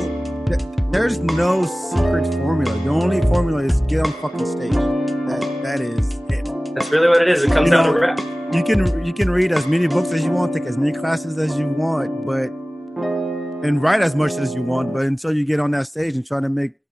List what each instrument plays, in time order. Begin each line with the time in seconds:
Already playing: upright bass D2, upright piano D3 C4 F4 A4 D5
0.25 closed hi-hat
0.47 upright bass C2, kick
0.59 closed hi-hat
0.78 muted upright bass stroke, kick
0.89 upright piano D3 C4
0.93 upright bass D2, upright piano F4 A4, closed hi-hat
1.14 closed hi-hat
1.28 upright piano D5 B5, cross-stick, closed hi-hat
1.48 upright piano C5 A5
1.61 upright piano B4 G5, closed hi-hat
1.82 upright piano A4 F5
1.91 upright piano F3 C4
1.96 upright bass F2, upright piano G#4 D5, kick, closed hi-hat
2.04 upright piano D#5
2.32 closed hi-hat
2.65 cross-stick, closed hi-hat
2.96 upright piano F3 C4
3.01 upright piano G#4 D5, closed hi-hat
3.09 upright piano D#5
3.22 upright bass A#1, kick
3.34 kick, closed hi-hat
3.55 muted upright bass stroke
3.69 upright bass C2, kick, closed hi-hat
3.90 closed hi-hat
4.05 cross-stick, closed hi-hat
4.33 upright piano F3 C4
4.37 upright piano G#4 A#4, closed hi-hat
4.70 upright piano D3 C4, kick, closed hi-hat
4.74 upright piano F4 D5
5.08 closed hi-hat
5.24 upright piano D3 C4
5.29 upright piano F4 D5
5.41 cross-stick, closed hi-hat
5.77 closed hi-hat
5.98 kick
6.11 closed hi-hat
6.29 kick
6.42 upright piano D3 C4, closed hi-hat
6.46 upright piano E4 D5
6.53 upright piano F4
6.66 closed hi-hat
6.80 cross-stick, closed hi-hat
7.15 closed hi-hat
7.44 upright piano D3 C4, kick
7.48 upright piano F4 D5, closed hi-hat
7.84 closed hi-hat
8.17 cross-stick, closed hi-hat
8.48 upright piano D3 C4
8.52 upright piano F4 D5, closed hi-hat
8.74 kick
8.86 kick, closed hi-hat
9.21 kick, closed hi-hat
9.42 closed hi-hat
9.56 cross-stick, closed hi-hat
9.85 upright piano D3 C4
9.90 upright piano F4 D5, cross-stick, open hi-hat
10.11 closed hi-hat
10.20 upright piano D3 C4
10.25 upright piano F4 D5
10.75 upright piano D3 C4
10.80 upright piano F4 D5
11.43 upright piano D3 C4
11.48 upright piano F4 D5
11.93 upright piano D3 C4
11.98 upright piano F4 D5
12.96 upright piano F3 C4
13.00 upright piano G#4 D#5
14.20 upright piano F3 C4
14.25 upright piano G#4 D#5
14.68 upright piano F3 C4
14.73 upright piano G#4 D5